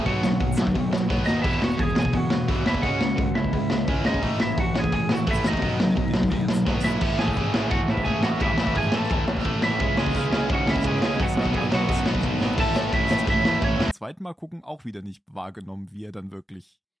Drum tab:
CC |----------------|x---------------|----------------|----------------|
RD |----------------|----------------|----------------|----------------|
HH |o---o---o-------|----o---o---o---|o---o---o---o---|o---o---o---o---|
SD |--o---o---o-o-o-|--o---o---o---o-|--o---o---o---o-|--o---o---o---o-|
BD |o---o--oo---o---|o---o--oo---o--o|o---o--oo---o--o|o---o--oo---o--o|

CC |----------------|x---------------|----------------|----------------|
RD |----------------|----x---x---x---|x---x---x---x---|x---x---x---x---|
HH |o---o---o-------|----------------|----------------|----------------|
SD |--o---o---o-o-o-|--o---o---o---o-|--o---o---o---o-|--o---o---o---o-|
BD |o---o--oo---o---|o--oo---o--oo---|o--oo---o--oo---|o--oo---o--oo---|

CC |----------------|x---x---x---x---|
RD |x---x---x---x---|----------------|
HH |----------------|----------------|
SD |--o---o---o---o-|--o---o---o---o-|
BD |o--oo---o--oo---|o---o---o---o--o|